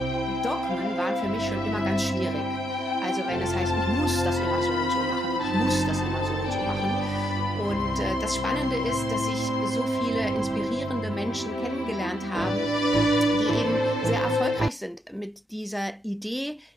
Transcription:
0.00 3.27 C4 soft
0.00 3.31 E4 soft
0.00 0.16 G4 soft
0.00 3.27 C5 soft
0.00 0.65 G5 medium
0.14 0.41 E4 soft
0.40 0.67 C4 soft
0.67 0.94 G3 soft
0.67 1.21 F5 medium
0.93 1.21 C4 soft
1.20 2.10 G1 soft
1.20 2.10 G2 soft
1.20 1.46 E4 soft
1.20 2.28 E5 medium
1.48 1.75 G4 soft
1.75 2.01 E4 soft
2.01 2.28 C4 soft
2.27 2.53 G3 soft
2.27 3.31 G5 medium
2.52 2.79 C4 soft
2.78 3.05 E4 soft
3.05 3.31 G4 soft
3.30 4.19 F1 soft
3.30 4.19 F2 soft
3.30 3.55 A3 medium
3.30 6.46 C4 soft
3.30 5.37 F4 soft
3.30 6.46 C5 soft
3.30 4.36 A5 medium
3.57 3.83 C4 soft
3.83 4.10 F4 soft
4.10 4.37 C4 soft
4.35 4.62 A3 soft
4.35 5.41 B5 medium
4.61 4.88 C4 soft
4.88 5.15 F4 soft
5.14 5.40 C4 soft
5.41 6.32 F#1 soft
5.41 6.32 F#2 medium
5.41 5.66 C4 soft
5.41 6.51 D#4 soft
5.41 5.94 A5 medium
5.68 5.96 D#4 soft
5.95 6.23 F#4 soft
5.95 6.49 A5 medium
6.23 6.51 A4 soft
6.49 7.45 G1 soft
6.49 7.45 G2 soft
6.49 6.77 G3 soft
6.49 7.64 B3 soft
6.49 7.62 D4 soft
6.49 7.64 D5 soft
6.49 7.06 G5 medium
6.79 7.07 B3 soft
7.04 7.35 D4 soft
7.04 7.63 B5 medium
7.35 7.64 F4 soft
7.63 8.62 C2 soft
7.63 8.62 C3 soft
7.63 7.91 G3 soft
7.63 12.14 C4 soft
7.63 12.10 E4 soft
7.63 11.10 C5 soft
7.63 11.13 C6 medium
7.93 8.23 C4 soft
8.23 8.52 E4 soft
8.53 8.82 G4 soft
8.82 9.93 A2 soft
8.82 9.11 E4 soft
9.11 9.40 C4 soft
9.40 9.69 G3 soft
9.68 9.97 C4 soft
9.98 10.94 G1 soft
9.98 11.14 G2 soft
9.98 10.25 E4 soft
10.27 10.55 G4 soft
10.56 10.84 E4 soft
10.85 11.14 C4 soft
11.11 12.37 E2 soft
11.11 11.44 G3 soft
11.11 12.33 G3 soft
11.11 12.31 E4 medium
11.11 12.06 G4 soft
11.44 11.75 C4 soft
11.76 12.07 E4 soft
12.08 12.37 G4 soft
12.35 12.44 A1 medium
12.35 12.44 E3 medium
12.35 13.50 D4 medium
12.35 12.44 E4 medium
12.35 13.49 B4 medium
12.35 13.50 D5 loud
12.93 13.02 A1 medium
12.93 13.02 E3 medium
12.93 13.01 E4 soft
13.48 13.57 A1 medium
13.48 13.57 E3 soft
13.48 14.60 C4 medium
13.48 13.56 E4 soft
13.48 14.59 A4 medium
13.48 14.60 C5 medium
14.04 14.12 A1 medium
14.04 14.12 E3 soft
14.04 14.12 E4 soft
14.59 14.67 A1 medium
14.59 14.68 E3 medium
14.59 14.68 B3 medium
14.59 14.68 E4 medium
14.59 14.68 G4 medium
14.59 14.68 B4 medium

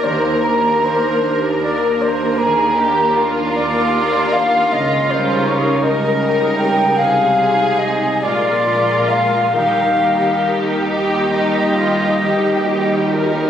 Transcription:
0.00 1.08 D#2 soft
0.00 2.40 D#3 soft
0.00 0.44 A#3 soft
0.00 1.22 A#4 soft
0.00 2.39 A#4 soft
0.00 0.42 A#4 soft
0.04 0.42 A#3 soft
0.04 0.42 D4 soft
0.04 0.45 C5 soft
0.43 1.59 A#3 soft
0.43 2.00 A#3 soft
0.43 1.59 D4 soft
0.43 1.58 A#4 soft
0.43 0.86 A#4 medium
0.84 2.78 D4 soft
0.84 1.46 C5 medium
1.21 2.25 D#2 soft
1.21 3.56 A#4 soft
1.62 2.76 A#3 soft
1.62 2.76 D4 soft
1.62 3.94 F4 soft
1.62 2.76 A#4 soft
1.62 2.03 D5 medium
2.01 3.16 A#3 soft
2.01 2.40 C5 medium
2.38 3.42 D#2 medium
2.38 3.42 D#2 soft
2.38 4.75 D#3 soft
2.38 2.76 G#4 soft
2.38 3.28 A#4 medium
2.76 3.93 A#3 soft
2.76 3.93 D4 soft
2.76 4.75 D4 soft
2.76 3.16 G4 soft
2.76 3.92 A#4 soft
3.16 4.32 A#3 soft
3.16 5.84 F4 medium
3.56 4.58 D#2 medium
3.56 5.83 A#4 soft
3.56 4.34 D5 medium
3.95 4.71 A#3 soft
3.95 4.70 D4 soft
3.95 4.75 F4 soft
3.95 4.71 A#4 soft
4.33 7.01 A#3 soft
4.33 4.74 F5 medium
4.71 5.71 C#2 medium
4.71 5.71 C#3 medium
4.71 7.02 C#3 soft
4.71 5.12 D#5 medium
5.09 6.20 G3 soft
5.09 6.58 C#4 soft
5.09 6.20 D#4 soft
5.09 6.19 A#4 soft
5.09 5.49 C5 medium
5.47 7.37 D#4 soft
5.47 5.85 C#5 medium
5.83 6.84 C#2 medium
5.83 6.84 C#3 medium
5.83 6.95 A#4 medium
5.83 7.01 A#4 soft
5.83 6.58 D#5 medium
6.21 6.97 G3 soft
6.21 6.97 D#4 soft
6.21 7.01 G4 soft
6.21 6.96 A#4 soft
6.59 7.01 C#4 soft
6.59 6.98 G5 medium
6.97 8.08 C2 medium
6.97 8.27 C3 soft
6.97 8.08 C3 medium
6.97 7.38 G#3 soft
6.97 7.38 D#4 soft
6.97 8.23 G#4 medium
6.97 7.38 G#4 soft
6.97 7.80 F5 medium
7.39 8.22 G#3 soft
7.39 8.27 D#4 soft
7.39 8.22 D#4 soft
7.39 8.22 G#4 soft
7.79 9.07 G#4 soft
7.79 8.24 D#5 medium
8.22 9.38 A#1 medium
8.22 9.58 A#2 soft
8.22 9.38 A#2 medium
8.22 8.66 G#3 soft
8.22 9.54 F4 soft
8.22 8.66 F4 soft
8.22 8.66 A#4 soft
8.22 9.10 D5 medium
8.67 9.53 G#3 soft
8.67 9.58 F4 soft
8.67 9.54 F4 soft
8.67 9.52 A#4 soft
9.08 9.57 G#4 soft
9.08 10.86 A#4 soft
9.08 9.54 F5 medium
9.53 10.71 D#2 soft
9.53 12.21 D#3 soft
9.53 10.72 D#3 medium
9.53 9.98 G3 soft
9.53 9.99 D#4 soft
9.53 13.49 G4 soft
9.53 9.97 A#4 soft
9.53 10.55 F5 medium
9.99 11.30 G3 soft
9.99 11.77 A#3 soft
9.99 11.30 D#4 soft
9.99 10.77 A#4 soft
10.43 12.67 D#4 soft
10.87 12.06 D#2 soft
10.87 12.06 D#3 soft
10.87 11.29 G4 soft
10.87 13.49 A#4 soft
10.87 13.49 D#5 medium
11.31 12.65 G3 soft
11.31 11.76 D#4 soft
11.31 12.65 D#4 soft
11.31 13.49 G4 soft
11.76 13.11 A#3 soft
11.76 12.20 F4 soft
12.21 13.40 D#2 soft
12.21 13.49 D#3 soft
12.21 13.41 D#3 soft
12.21 13.10 G4 soft
12.68 13.49 G3 soft
12.68 13.49 D#4 soft
13.12 13.49 A#3 soft
13.12 13.49 A#4 medium

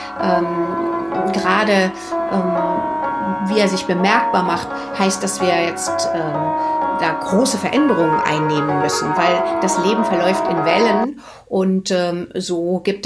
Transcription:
0.00 1.02 C#2 medium
0.00 1.63 G#2 medium
0.00 0.43 C#3 medium
0.00 0.94 B3 medium
0.00 3.04 C#4 medium
0.00 0.25 D#4 medium
0.00 1.01 F#4 medium
0.16 0.25 E4 medium
0.16 tabla na medium
0.16 tabla ge medium
0.26 0.33 E4 medium
0.34 0.40 E4 medium
0.40 2.23 C#3 medium
0.40 0.48 E4 medium
0.40 tabla te medium
0.48 0.55 E4 medium
0.55 0.63 E4 medium
0.63 0.70 E4 medium
0.63 tabla tin medium
0.63 tabla ge medium
0.71 0.77 E4 medium
0.77 0.85 E4 medium
0.85 0.92 E4 medium
0.85 tabla na medium
0.92 0.99 E4 medium
0.99 3.44 C#2 medium
0.99 2.11 E4 medium
0.99 tabla ke medium
1.12 4.40 F#4 medium
1.12 tabla na medium
1.12 tabla ge medium
1.60 4.04 G#2 medium
1.60 tabla tin medium
1.60 tabla ge medium
2.07 tabla te medium
2.11 2.63 E4 medium
2.19 tabla te medium
2.23 2.84 C#3 medium
2.31 tabla ke medium
2.43 tabla te medium
2.55 5.93 D#4 medium
2.55 tabla na medium
2.84 4.64 C#3 medium
3.03 3.51 C#4 medium
3.03 tabla na medium
3.45 5.86 C#2 medium
3.50 4.70 C#4 medium
3.50 tabla tin medium
3.74 tabla na medium
3.98 4.52 A#3 medium
3.98 tabla na medium
4.04 6.46 G#2 medium
4.45 8.06 B3 medium
4.45 tabla te medium
4.57 tabla te medium
4.64 5.25 C#3 medium
4.69 6.81 C#4 medium
4.69 tabla ke medium
4.80 tabla te medium
4.91 tabla tin medium
4.91 tabla ge medium
5.25 7.06 C#3 medium
5.40 8.66 F#4 medium
5.40 tabla na medium
5.40 tabla ge medium
5.63 tabla ge medium
5.86 8.25 C#2 medium
5.86 6.28 E4 medium
5.86 tabla na medium
5.86 tabla ge medium
6.28 6.40 E4 medium
6.34 9.22 D#4 medium
6.34 tabla tin medium
6.34 tabla ge medium
6.46 8.86 G#2 medium
6.58 tabla na medium
6.81 9.74 C#4 medium
6.81 tabla tin loud
6.81 tabla ge medium
7.06 7.66 C#3 medium
7.29 tabla na medium
7.29 tabla ge medium
7.52 tabla ge medium
7.66 9.45 C#3 medium
7.76 10.32 C#5 medium
7.76 tabla na medium
7.76 tabla ge medium
7.88 8.06 B4 medium
8.00 8.29 A#4 medium
8.12 8.56 G#4 medium
8.22 10.63 C#2 medium
8.22 8.42 B4 medium
8.22 tabla tin medium
8.22 tabla ge medium
8.36 8.80 A#4 medium
8.46 tabla na medium
8.57 8.92 G#4 medium
8.57 tabla ke medium
8.69 9.05 F#4 loud
8.69 tabla na medium
8.69 tabla ge medium
8.80 11.05 A#4 medium
8.86 11.05 G#2 medium
8.92 9.26 G#4 medium
9.05 9.38 F#4 medium
9.16 9.51 E4 medium
9.16 tabla tin medium
9.16 tabla ge medium
9.26 10.57 G#4 medium
9.39 9.47 F#4 medium
9.45 10.04 C#3 medium
9.45 10.10 F#4 medium
9.51 9.70 E4 medium
9.64 9.86 D#4 medium
9.64 tabla te medium
9.75 11.05 C#4 medium
9.75 tabla te medium
9.87 10.04 D#4 medium
9.87 tabla ke medium
9.98 10.29 E4 medium
9.98 tabla te medium
10.04 11.05 C#3 medium
10.10 10.45 F#4 medium
10.10 tabla te medium
10.22 10.40 D#4 medium
10.22 tabla te medium
10.34 10.75 E4 medium
10.34 tabla ke medium
10.46 10.91 F#4 medium
10.46 tabla te medium
10.57 11.03 G#4 medium
10.57 tabla na medium
10.63 11.05 C#2 medium
10.69 10.85 D#4 medium
10.79 11.05 E4 medium
10.91 11.05 F#4 medium

